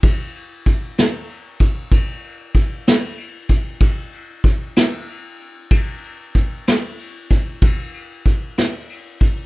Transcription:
\new DrumStaff \with { instrumentName = "Drums" } \drummode { \time 6/8 \tempo 4. = 63 <bd cymr>8 cymr8 <bd cymr>8 <cymr sn>8 cymr8 <bd cymr>8 | <bd cymr>8 cymr8 <bd cymr>8 <cymr sn>8 cymr8 <bd cymr>8 | <bd cymr>8 cymr8 <bd cymr>8 <cymr sn>8 cymr8 cymr8 | <bd cymr>8 cymr8 <bd cymr>8 <cymr sn>8 cymr8 <bd cymr>8 |
<bd cymr>8 cymr8 <bd cymr>8 <cymr sn>8 cymr8 <bd cymr>8 | }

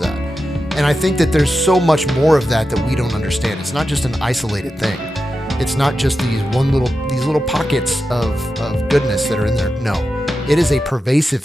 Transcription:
<<
  \new Staff \with { instrumentName = "Soft synth lead" } { \time 4/4 \key d \major \tempo 4 = 88 r4 fis'4 b'8. a'8. a'8~ | a'4. r2 r8 | r4 g'4 c''4 b'8 a'8 | c''2~ c''8 b'4 d''8 | }
  \new Staff \with { instrumentName = "Synth keys" } { \time 4/4 \key d \major << { r1 | r2. r16 e''16 <cis'' a''>16 <a' fis''>16~ | <a' fis''>16 r2. r8. | r1 | } \\ { <fis d' e' cis''>1 | <fis d' e' cis''>1 | <a c' g' a'>1 | <a c' g' a'>1 | } >> }
  \new Staff \with { instrumentName = "Clean electric guitar" } { \time 4/4 \key d \major <d fis cis' e'>8 <fis cis' e'>4 <fis cis' e'>8 <fis cis' e'>8 <fis cis' e'>8. <fis cis' e'>8. | <d fis cis' e'>8 <d fis cis' e'>4 <fis cis' e'>8 <fis cis' e'>8 <fis cis' e'>8. <fis cis' e'>8. | <a c' g' b'>8 <a c' g' b'>4 <a c' g' b'>8 <a c' g'>8 <a c' g'>8. <c' g' b'>8. | <a c' g'>8 <a c' g'>4 <a c' g'>8 <a c' g'>8 <a c' g' b'>8. <c' g' b'>8. | }
  \new Staff \with { instrumentName = "Picked electric bass" } { \clef bass \time 4/4 \key d \major d,8 d,8 cis,8 cis,4. d,8 cis,8 | d,8 d,8 fis,8 cis,2 gis,,8 | a,,8 a,,8 g,,8 g,,4. b,,8 gis,,8 | a,,8 a,,8 c,8 a,,8 a,8 a,,8 b,,8 gis,,16 r16 | }
  \new DrumStaff \with { instrumentName = "Drums" } \drummode { \time 4/4 <hh bd>8 hh16 bd16 <hh sn>8 hh16 bd16 <hh bd>8 hh8 <hh sn>8 hh8 | <hh bd>8 hh16 bd16 <hh sn>8 hh16 bd16 <hh bd>8 hh8 <hh sn>8 hh8 | <hh bd>8 hh16 bd16 <hh sn>8 hh16 bd16 <hh bd>8 hh8 <hh sn>8 hh8 | <hh bd>8 hh16 bd16 <hh sn>8 hh16 bd16 <hh bd>8 <hh bd>8 <hh sn>8 <hh bd sn>8 | }
>>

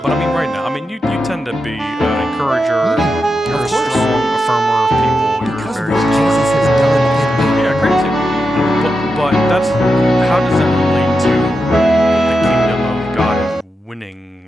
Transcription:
<<
  \new Staff \with { instrumentName = "Bandoneon" } { \time 4/4 \key a \minor \tempo 4 = 124 <c' c''>4. r2 <d' d''>8~ | <d' d''>4 <e' e''>4 <gis' gis''>8 <gis' gis''>4 <a' a''>8~ | <a' a''>2. <d' d''>8 <b b'>8 | \key a \major <cis' cis''>1 |
<fis' fis''>8 <d' d''>4. r4 <cis' cis''>4~ | <cis' cis''>1 | <e' e''>2 r4 <cis' cis''>4 | }
  \new Staff \with { instrumentName = "String section" } { \time 4/4 \key a \minor <c' d' f'>8 r4. <c' d' f'>8 r8 <c' d' f'>8 r8 | <e a c' e'>8 r4. <gis d' e'>8 r8 <gis d' e'>8 r8 | <a c' g'>8 r4. <a c' g'>8 r8 <a c' g'>8 r8 | \key a \major <a cis' e'>4. <a cis' e'>4. <a cis' e'>8 r8 |
<a d' fis'>4. <a d' fis'>4. <a d' fis'>8 r8 | <b dis' fis'>4. <b dis' fis'>4. <b dis' fis'>8 r8 | <b e' gis'>4. <b e' gis'>4. <b e' gis'>8 r8 | }
  \new Staff \with { instrumentName = "Grand piano" } { \clef bass \time 4/4 \key a \minor <d, d a c' f'>8 r4. <a,, a, d a c' f'>8 r8 <d, d>8 r8 | <e, e a c' a'>8 r4. <e, e b d' gis'>8 r8 <b,, b,>8 r8 | <a,, a, e a c' g'>8 r4. <e,, e, e a c' g'>8 r8 <a,, a,>8 r8 | \key a \major <a,, a, e a cis' a'>4. <e,, e, e a cis' a'>4. <a,, a, e a cis' a'>8 r32 fis,,32 g,,32 gis,,32 |
<a,, a, d fis a fis'>4. <a,, a, d fis a fis'>4. <a,, a, d fis a fis'>8 r32 gis,,32 a,,32 bes,,32 | <b,, b, dis fis b fis'>4. <fis,, fis, dis fis b fis'>4. <b,, b, dis fis b fis'>8 r32 cis,32 d,32 dis,32 | <e, e gis b gis'>4. <b,, b, e gis b gis'>4. <e, e gis b gis'>8 r8 | }
>>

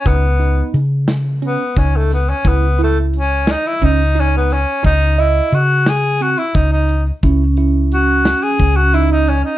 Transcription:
<<
  \new Staff \with { instrumentName = "Tenor saxophone" } { \time 7/8 \key cis \minor \tempo 4 = 88 b4 r4 b8 cis'16 a16 b16 cis'16 | b8 a8 cis'8 dis'16 e'16 dis'8 cis'16 b16 cis'8 | dis'8 e'8 fis'8 gis'8 fis'16 e'16 dis'16 dis'8 r16 | r4 fis'8. gis'8 fis'16 e'16 dis'16 cis'16 dis'16 | }
  \new Staff \with { instrumentName = "Tine electric piano" } { \time 7/8 \key cis \minor dis'8 dis'4 r8 cis'8 dis'4 | e'8 e'4 r8 cis'8 dis'4 | dis'8 dis''4 r8 bis8 dis'4 | e'8 e'4 r8 cis'8 dis'4 | }
  \new Staff \with { instrumentName = "Vibraphone" } { \time 7/8 \key cis \minor r2. r8 | r2. r8 | r2. r8 | cis'2.~ cis'8 | }
  \new Staff \with { instrumentName = "Fingered electric bass" } { \clef bass \time 7/8 \key cis \minor cis,4 cis4. cis,4 | cis,2 cis,4. | cis,4 cis4. cis,4 | cis,2 cis,4. | }
  \new DrumStaff \with { instrumentName = "Drums" } \drummode { \time 7/8 <hh bd>8 hh8 hh8 <hh sn>8 hh8 <hh bd>8 <hh sn>8 | <hh bd>8 hh8 hh8 <hh sn>8 <hh bd>8 hh8 hh8 | <hh bd>8 hh8 hh8 <hh sn>8 hh8 <hh bd>8 hh8 | <hh bd>8 hh8 hh8 <hh sn>8 <hh bd>8 hh8 hh8 | }
>>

